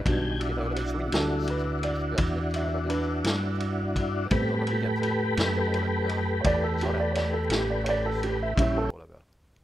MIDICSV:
0, 0, Header, 1, 5, 480
1, 0, Start_track
1, 0, Tempo, 710059
1, 31, Time_signature, 12, 3, 24, 8
1, 6019, End_track
2, 0, Start_track
2, 0, Title_t, "Grand piano"
2, 0, Program_c, 0, 0
2, 34, Note_on_c, 0, 54, 45
2, 38, Note_on_c, 0, 55, 40
2, 46, Note_on_c, 0, 62, 50
2, 352, Note_off_c, 0, 54, 0
2, 354, Note_off_c, 0, 55, 0
2, 358, Note_off_c, 0, 62, 0
2, 765, Note_on_c, 0, 54, 35
2, 767, Note_on_c, 0, 55, 32
2, 772, Note_on_c, 0, 62, 38
2, 772, Note_on_c, 0, 69, 66
2, 975, Note_off_c, 0, 54, 0
2, 976, Note_off_c, 0, 55, 0
2, 979, Note_off_c, 0, 62, 0
2, 995, Note_off_c, 0, 69, 0
2, 1014, Note_on_c, 0, 71, 59
2, 1236, Note_off_c, 0, 71, 0
2, 1243, Note_on_c, 0, 74, 62
2, 1703, Note_off_c, 0, 74, 0
2, 1730, Note_on_c, 0, 76, 60
2, 1949, Note_on_c, 0, 62, 54
2, 1954, Note_off_c, 0, 76, 0
2, 1956, Note_on_c, 0, 71, 62
2, 2912, Note_on_c, 0, 55, 43
2, 2914, Note_on_c, 0, 59, 43
2, 2916, Note_on_c, 0, 60, 45
2, 3232, Note_off_c, 0, 55, 0
2, 3233, Note_off_c, 0, 59, 0
2, 3234, Note_off_c, 0, 60, 0
2, 3364, Note_off_c, 0, 62, 0
2, 3368, Note_off_c, 0, 71, 0
2, 4331, Note_on_c, 0, 73, 54
2, 4359, Note_off_c, 0, 73, 0
2, 4364, Note_on_c, 0, 74, 78
2, 4470, Note_off_c, 0, 74, 0
2, 4485, Note_on_c, 0, 69, 65
2, 4591, Note_off_c, 0, 69, 0
2, 4615, Note_on_c, 0, 67, 71
2, 4716, Note_off_c, 0, 67, 0
2, 4730, Note_on_c, 0, 74, 71
2, 4812, Note_on_c, 0, 73, 46
2, 4833, Note_off_c, 0, 74, 0
2, 4840, Note_off_c, 0, 73, 0
2, 4843, Note_on_c, 0, 74, 60
2, 4950, Note_off_c, 0, 74, 0
2, 4957, Note_on_c, 0, 69, 56
2, 5067, Note_off_c, 0, 69, 0
2, 5089, Note_on_c, 0, 67, 64
2, 5193, Note_off_c, 0, 67, 0
2, 5207, Note_on_c, 0, 74, 58
2, 5302, Note_on_c, 0, 73, 61
2, 5313, Note_off_c, 0, 74, 0
2, 5327, Note_off_c, 0, 73, 0
2, 5333, Note_on_c, 0, 74, 80
2, 5436, Note_off_c, 0, 74, 0
2, 5448, Note_on_c, 0, 69, 66
2, 5553, Note_off_c, 0, 69, 0
2, 5568, Note_on_c, 0, 67, 61
2, 5673, Note_off_c, 0, 67, 0
2, 5696, Note_on_c, 0, 76, 63
2, 5797, Note_off_c, 0, 76, 0
2, 5800, Note_on_c, 0, 55, 47
2, 5800, Note_on_c, 0, 61, 38
2, 5806, Note_on_c, 0, 64, 51
2, 5813, Note_on_c, 0, 76, 70
2, 5916, Note_off_c, 0, 76, 0
2, 5933, Note_on_c, 0, 69, 70
2, 6019, Note_off_c, 0, 55, 0
2, 6019, Note_off_c, 0, 61, 0
2, 6019, Note_off_c, 0, 64, 0
2, 6019, Note_off_c, 0, 69, 0
2, 6019, End_track
3, 0, Start_track
3, 0, Title_t, "Tonewheel organ"
3, 0, Program_c, 1, 16
3, 42, Note_on_c, 1, 51, 51
3, 45, Note_on_c, 1, 80, 56
3, 46, Note_on_c, 1, 79, 54
3, 268, Note_on_c, 1, 66, 60
3, 272, Note_on_c, 1, 64, 62
3, 276, Note_off_c, 1, 51, 0
3, 278, Note_off_c, 1, 80, 0
3, 279, Note_off_c, 1, 79, 0
3, 280, Note_on_c, 1, 62, 66
3, 2884, Note_off_c, 1, 66, 0
3, 2886, Note_off_c, 1, 64, 0
3, 2890, Note_off_c, 1, 62, 0
3, 2918, Note_on_c, 1, 71, 55
3, 2919, Note_on_c, 1, 57, 55
3, 2921, Note_on_c, 1, 67, 62
3, 5770, Note_off_c, 1, 57, 0
3, 5770, Note_off_c, 1, 71, 0
3, 5771, Note_off_c, 1, 67, 0
3, 5781, Note_on_c, 1, 64, 59
3, 5786, Note_on_c, 1, 61, 59
3, 5789, Note_on_c, 1, 67, 59
3, 6019, Note_off_c, 1, 61, 0
3, 6019, Note_off_c, 1, 64, 0
3, 6019, Note_off_c, 1, 67, 0
3, 6019, End_track
4, 0, Start_track
4, 0, Title_t, "Fingered electric bass"
4, 0, Program_c, 2, 33
4, 37, Note_on_c, 2, 35, 79
4, 733, Note_off_c, 2, 35, 0
4, 761, Note_on_c, 2, 38, 79
4, 1455, Note_off_c, 2, 38, 0
4, 1477, Note_on_c, 2, 40, 72
4, 2173, Note_off_c, 2, 40, 0
4, 2192, Note_on_c, 2, 43, 82
4, 2891, Note_off_c, 2, 43, 0
4, 2912, Note_on_c, 2, 45, 85
4, 3611, Note_off_c, 2, 45, 0
4, 3634, Note_on_c, 2, 42, 86
4, 4332, Note_off_c, 2, 42, 0
4, 4358, Note_on_c, 2, 40, 78
4, 5054, Note_off_c, 2, 40, 0
4, 5065, Note_on_c, 2, 33, 90
4, 5768, Note_off_c, 2, 33, 0
4, 5793, Note_on_c, 2, 34, 88
4, 6019, Note_off_c, 2, 34, 0
4, 6019, End_track
5, 0, Start_track
5, 0, Title_t, "Drums"
5, 39, Note_on_c, 9, 36, 96
5, 42, Note_on_c, 9, 51, 66
5, 106, Note_off_c, 9, 36, 0
5, 110, Note_off_c, 9, 51, 0
5, 275, Note_on_c, 9, 51, 48
5, 343, Note_off_c, 9, 51, 0
5, 516, Note_on_c, 9, 51, 60
5, 583, Note_off_c, 9, 51, 0
5, 758, Note_on_c, 9, 51, 75
5, 770, Note_on_c, 9, 38, 102
5, 826, Note_off_c, 9, 51, 0
5, 837, Note_off_c, 9, 38, 0
5, 997, Note_on_c, 9, 51, 53
5, 1064, Note_off_c, 9, 51, 0
5, 1236, Note_on_c, 9, 51, 55
5, 1304, Note_off_c, 9, 51, 0
5, 1470, Note_on_c, 9, 51, 79
5, 1477, Note_on_c, 9, 36, 97
5, 1538, Note_off_c, 9, 51, 0
5, 1544, Note_off_c, 9, 36, 0
5, 1715, Note_on_c, 9, 51, 58
5, 1783, Note_off_c, 9, 51, 0
5, 1958, Note_on_c, 9, 51, 59
5, 2026, Note_off_c, 9, 51, 0
5, 2193, Note_on_c, 9, 51, 75
5, 2205, Note_on_c, 9, 38, 92
5, 2261, Note_off_c, 9, 51, 0
5, 2272, Note_off_c, 9, 38, 0
5, 2436, Note_on_c, 9, 51, 54
5, 2503, Note_off_c, 9, 51, 0
5, 2676, Note_on_c, 9, 36, 65
5, 2678, Note_on_c, 9, 51, 54
5, 2744, Note_off_c, 9, 36, 0
5, 2746, Note_off_c, 9, 51, 0
5, 2911, Note_on_c, 9, 51, 69
5, 2916, Note_on_c, 9, 36, 95
5, 2979, Note_off_c, 9, 51, 0
5, 2983, Note_off_c, 9, 36, 0
5, 3155, Note_on_c, 9, 51, 51
5, 3223, Note_off_c, 9, 51, 0
5, 3400, Note_on_c, 9, 51, 49
5, 3468, Note_off_c, 9, 51, 0
5, 3632, Note_on_c, 9, 51, 73
5, 3643, Note_on_c, 9, 38, 101
5, 3699, Note_off_c, 9, 51, 0
5, 3711, Note_off_c, 9, 38, 0
5, 3878, Note_on_c, 9, 51, 45
5, 3946, Note_off_c, 9, 51, 0
5, 4119, Note_on_c, 9, 51, 49
5, 4186, Note_off_c, 9, 51, 0
5, 4356, Note_on_c, 9, 51, 73
5, 4357, Note_on_c, 9, 36, 99
5, 4424, Note_off_c, 9, 51, 0
5, 4425, Note_off_c, 9, 36, 0
5, 4604, Note_on_c, 9, 51, 52
5, 4672, Note_off_c, 9, 51, 0
5, 4836, Note_on_c, 9, 51, 59
5, 4847, Note_on_c, 9, 38, 30
5, 4903, Note_off_c, 9, 51, 0
5, 4915, Note_off_c, 9, 38, 0
5, 5069, Note_on_c, 9, 51, 76
5, 5081, Note_on_c, 9, 38, 86
5, 5137, Note_off_c, 9, 51, 0
5, 5148, Note_off_c, 9, 38, 0
5, 5313, Note_on_c, 9, 51, 62
5, 5380, Note_off_c, 9, 51, 0
5, 5562, Note_on_c, 9, 51, 53
5, 5630, Note_off_c, 9, 51, 0
5, 5797, Note_on_c, 9, 36, 103
5, 5804, Note_on_c, 9, 51, 76
5, 5864, Note_off_c, 9, 36, 0
5, 5872, Note_off_c, 9, 51, 0
5, 6019, End_track
0, 0, End_of_file